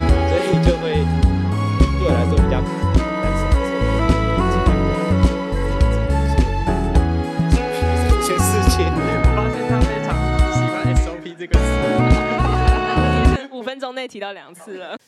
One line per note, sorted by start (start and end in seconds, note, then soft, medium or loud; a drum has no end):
0.00 0.09 E3 medium
0.00 2.34 E3 medium
0.00 0.09 B3 medium
0.00 2.34 B3 medium
0.00 0.09 C#4 medium
0.00 6.91 C#4 medium
0.00 0.12 E4 medium
0.00 0.17 G#4 medium
0.00 1.47 G#4 medium
0.00 2.34 G#4 medium
0.00 1.47 G#5 medium
0.09 0.33 E2 loud
0.09 1.01 E3 medium
0.09 1.01 B3 medium
0.09 1.01 C#4 medium
0.09 0.67 C#4 loud
0.09 0.16 G4 medium
0.09 kick loud
0.09 closed hi-hat medium
0.17 1.05 G#4 medium
0.38 open hi-hat medium
0.53 0.64 E3 medium
0.53 closed hi-hat soft
0.66 kick loud
0.66 snare loud
0.66 closed hi-hat medium
0.94 1.18 E2 medium
0.94 open hi-hat medium
1.10 closed hi-hat soft
1.22 1.52 F#2 medium
1.22 kick loud
1.22 closed hi-hat medium
1.51 1.76 G#2 medium
1.51 2.35 C#5 medium
1.51 2.36 C#6 medium
1.51 open hi-hat medium
1.67 closed hi-hat soft
1.80 2.04 C#2 medium
1.80 kick loud
1.80 snare loud
1.80 closed hi-hat medium
2.08 2.33 F2 medium
2.08 2.32 E3 medium
2.08 2.32 B3 medium
2.08 2.32 C#4 medium
2.08 2.33 G#4 medium
2.08 open hi-hat medium
2.25 closed hi-hat soft
2.37 2.61 F#1 loud
2.37 6.91 E3 medium
2.37 3.30 E3 medium
2.37 3.30 F#3 medium
2.37 6.91 F#3 medium
2.37 3.30 C#4 medium
2.37 6.91 A4 medium
2.37 3.30 A4 medium
2.37 6.05 B4 medium
2.37 6.05 B5 medium
2.37 kick loud
2.37 closed hi-hat medium
2.66 open hi-hat medium
2.82 2.93 F#2 medium
2.82 closed hi-hat soft
2.95 3.56 D#4 medium
2.95 kick loud
2.95 snare loud
2.95 closed hi-hat medium
3.23 3.47 F#1 medium
3.23 open hi-hat medium
3.40 closed hi-hat soft
3.52 4.01 C#4 medium
3.52 kick loud
3.52 closed hi-hat medium
3.81 4.04 A1 medium
3.81 open hi-hat medium
3.97 4.42 E4 loud
3.97 closed hi-hat soft
4.09 4.33 A1 medium
4.09 kick loud
4.09 snare loud
4.09 closed hi-hat medium
4.37 4.61 F1 loud
4.37 4.61 F#3 medium
4.37 4.61 C#4 medium
4.37 4.61 E4 medium
4.37 4.70 F#4 loud
4.37 4.62 A4 medium
4.37 open hi-hat medium
4.54 closed hi-hat soft
4.66 4.90 F#1 loud
4.66 5.59 E3 medium
4.66 5.58 F#3 medium
4.66 5.58 C#4 medium
4.66 5.14 D#4 loud
4.66 5.59 A4 medium
4.66 kick loud
4.66 closed hi-hat medium
4.94 open hi-hat medium
5.10 5.21 F#2 medium
5.10 5.53 C#4 medium
5.10 closed hi-hat soft
5.23 kick loud
5.23 snare loud
5.23 closed hi-hat medium
5.52 5.76 F#1 medium
5.52 6.64 C#4 medium
5.52 open hi-hat medium
5.68 snare soft
5.68 closed hi-hat soft
5.81 6.05 A1 medium
5.81 kick loud
5.81 closed hi-hat medium
6.09 6.33 C#2 medium
6.09 6.94 A4 medium
6.09 6.94 A5 medium
6.09 open hi-hat medium
6.26 closed hi-hat soft
6.38 6.62 F#1 medium
6.38 kick loud
6.38 snare medium
6.38 closed hi-hat medium
6.67 6.90 D#1 medium
6.67 6.90 F#3 medium
6.67 6.90 C#4 medium
6.67 6.91 E4 medium
6.67 6.91 G#4 medium
6.67 open hi-hat medium
6.84 closed hi-hat soft
6.94 7.19 E2 loud
6.94 7.87 E3 medium
6.94 9.22 E3 medium
6.94 7.87 B3 medium
6.94 10.93 B3 medium
6.94 9.22 C#4 medium
6.94 7.87 C#4 medium
6.94 9.20 G#4 medium
6.94 9.22 G#4 medium
6.94 7.88 G#4 medium
6.94 9.20 G#5 medium
6.94 kick loud
6.94 closed hi-hat medium
7.24 open hi-hat medium
7.39 7.50 E3 loud
7.39 closed hi-hat soft
7.52 8.13 B3 medium
7.52 kick loud
7.52 snare loud
7.52 closed hi-hat medium
7.81 8.05 E2 medium
7.81 open hi-hat medium
7.97 closed hi-hat soft
8.09 8.41 G#4 loud
8.09 kick loud
8.09 closed hi-hat medium
8.38 8.62 F#2 medium
8.38 8.96 F#4 loud
8.38 open hi-hat medium
8.55 closed hi-hat soft
8.66 8.95 E2 medium
8.66 kick loud
8.66 snare loud
8.66 closed hi-hat medium
8.95 9.19 A#1 medium
8.95 9.19 E3 medium
8.95 9.20 B3 medium
8.95 9.20 C#4 medium
8.95 9.20 D#4 medium
8.95 9.55 D#4 medium
8.95 open hi-hat medium
9.12 closed hi-hat soft
9.24 9.48 B1 loud
9.24 10.16 B2 medium
9.24 10.94 D#3 medium
9.24 10.94 A3 medium
9.24 10.16 B3 medium
9.24 10.17 D#4 medium
9.24 9.32 G#4 medium
9.24 10.09 A4 medium
9.24 10.09 A5 medium
9.24 kick loud
9.24 closed hi-hat medium
9.31 10.20 A4 medium
9.53 9.86 B3 medium
9.53 open hi-hat medium
9.69 9.80 B2 medium
9.69 closed hi-hat soft
9.81 10.14 C#4 medium
9.81 kick loud
9.81 snare loud
9.81 closed hi-hat medium
10.10 10.35 B1 medium
10.10 11.26 D#4 medium
10.10 10.95 F#4 medium
10.10 10.94 F#5 loud
10.10 open hi-hat medium
10.26 closed hi-hat soft
10.39 kick loud
10.39 closed hi-hat medium
10.55 10.65 B2 medium
10.68 open hi-hat medium
10.84 10.94 B2 medium
10.84 closed hi-hat soft
10.96 kick medium
10.96 crash medium
11.54 11.77 B1 loud
11.54 11.77 B2 medium
11.54 13.36 D#3 medium
11.54 11.77 A3 medium
11.54 13.36 A3 medium
11.54 13.36 B3 medium
11.54 12.01 C#4 loud
11.54 11.77 D#4 medium
11.54 13.36 F#4 medium
11.54 11.78 C#5 medium
11.54 13.36 F#5 medium
11.54 kick loud
11.54 crash loud
11.82 12.74 B2 medium
11.82 12.74 A3 medium
11.82 11.90 D4 medium
11.82 12.75 C#5 medium
11.82 open hi-hat medium
11.89 12.78 D#4 medium
11.98 12.08 B2 medium
11.98 12.40 D#4 loud
11.98 closed hi-hat soft
12.10 kick loud
12.10 snare loud
12.10 closed hi-hat medium
12.39 12.63 B1 medium
12.39 12.49 F#4 medium
12.39 open hi-hat medium
12.47 12.56 G#4 medium
12.55 13.36 F#4 loud
12.55 snare soft
12.55 closed hi-hat soft
12.67 kick loud
12.67 closed hi-hat medium
12.95 13.20 D#2 loud
12.95 13.36 B2 medium
12.95 13.36 A3 medium
12.95 13.36 D#4 medium
12.95 13.04 C5 medium
12.95 open hi-hat medium
13.03 13.36 C#5 medium
13.13 closed hi-hat soft
13.25 13.36 D#2 medium
13.25 kick loud
13.25 snare loud
13.25 closed hi-hat medium